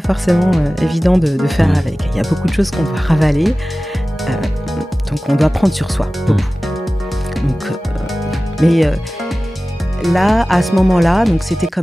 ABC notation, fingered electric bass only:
X:1
M:4/4
L:1/16
Q:1/4=123
K:F#
V:1 name="Fingered electric bass" clef=bass
G,,,2 G,,,4 D,, z2 A,,, z4 F,,,2 | F,,,2 F,,,4 C,, z3 F,,,4- F,,, z | G,,,2 G,,,4 D,, z2 A,,, z4 F,,,2 | F,,,2 F,,,4 C,, z3 F,,,3 D,, z2 |
G,,,2 G,,,4 D,, z2 A,,, z4 F,,,2 | z2 F,,,4 C,, z3 F,,,4- F,,, z |]